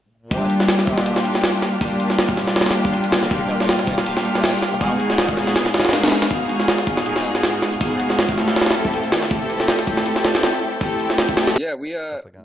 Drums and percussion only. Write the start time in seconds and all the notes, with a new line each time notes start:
0.31 kick, closed hi-hat
0.50 closed hi-hat
0.60 snare
0.68 snare, closed hi-hat
0.79 snare
0.87 kick, closed hi-hat
0.98 snare
1.06 closed hi-hat
1.16 snare
1.25 closed hi-hat
1.35 snare
1.44 snare, closed hi-hat
1.62 snare, closed hi-hat
1.81 kick, open hi-hat
2.00 closed hi-hat
2.10 snare
2.19 snare, closed hi-hat
2.29 kick
2.37 snare, closed hi-hat
2.47 snare
2.56 snare, closed hi-hat
2.61 snare, closed hi-hat
2.66 snare, closed hi-hat
2.71 snare, closed hi-hat
2.75 closed hi-hat
2.85 kick
2.94 closed hi-hat
3.04 closed hi-hat
3.12 snare, closed hi-hat
3.23 snare
3.31 kick, closed hi-hat
3.50 closed hi-hat
3.60 snare
3.69 snare, closed hi-hat
3.79 snare
3.87 kick, closed hi-hat
3.98 snare
4.06 closed hi-hat
4.17 snare
4.25 closed hi-hat
4.35 snare
4.44 snare, closed hi-hat
4.62 snare, closed hi-hat
4.81 kick, open hi-hat
5.00 closed hi-hat
5.10 snare
5.18 snare, closed hi-hat
5.29 kick
5.37 snare, closed hi-hat
5.47 snare
5.56 snare, closed hi-hat
5.66 snare
5.74 snare, closed hi-hat
5.80 snare, closed hi-hat
5.85 snare, closed hi-hat
5.89 snare, closed hi-hat
5.93 snare, closed hi-hat
6.04 snare, closed hi-hat
6.08 snare, closed hi-hat
6.12 snare, closed hi-hat
6.22 snare, closed hi-hat
6.31 kick, closed hi-hat
6.49 closed hi-hat
6.60 snare
6.68 snare, closed hi-hat
6.78 snare
6.87 kick, closed hi-hat
6.97 snare
7.06 closed hi-hat
7.16 snare
7.25 closed hi-hat
7.35 snare
7.43 snare, closed hi-hat
7.62 snare, closed hi-hat
7.81 kick, open hi-hat
8.00 closed hi-hat
8.10 snare
8.19 snare, closed hi-hat
8.29 kick
8.38 snare, closed hi-hat
8.48 snare
8.56 snare, closed hi-hat
8.61 snare, closed hi-hat
8.66 snare, closed hi-hat
8.71 snare, closed hi-hat
8.75 closed hi-hat
8.85 kick
8.93 closed hi-hat
9.04 closed hi-hat
9.12 snare, closed hi-hat
9.23 snare
9.31 kick, closed hi-hat
9.50 closed hi-hat
9.60 snare
9.68 snare, closed hi-hat
9.79 snare
9.87 kick, closed hi-hat
9.97 snare
10.06 closed hi-hat
10.16 snare
10.25 snare, closed hi-hat
10.35 snare, closed hi-hat
10.43 snare, closed hi-hat
10.81 kick, open hi-hat
11.00 closed hi-hat
11.10 snare
11.18 snare, closed hi-hat
11.29 kick
11.37 snare, closed hi-hat
11.47 snare, closed hi-hat